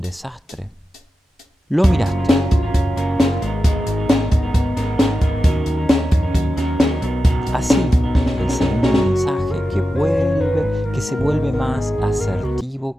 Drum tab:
HH |x---x---x---x---|x-x-x-x-x-x-x-x-|x-x-x-x-x-x-x-x-|x-x-x-x-x-x-x-x-|
SD |----------------|----o-------o---|----o-----o-o---|----o-----o-o---|
BD |----------------|o-----o-o-------|o-----o-o-----o-|o-----o-o-------|

HH |x-x-x-x---------|----------------|----------------|
SD |----o---oo-oo-oo|----------------|----------------|
BD |o-----o-o-------|----------------|----------------|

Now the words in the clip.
desastre. Lo miraste. Así, el segundo mensaje que vuelve, que se vuelve más asertivo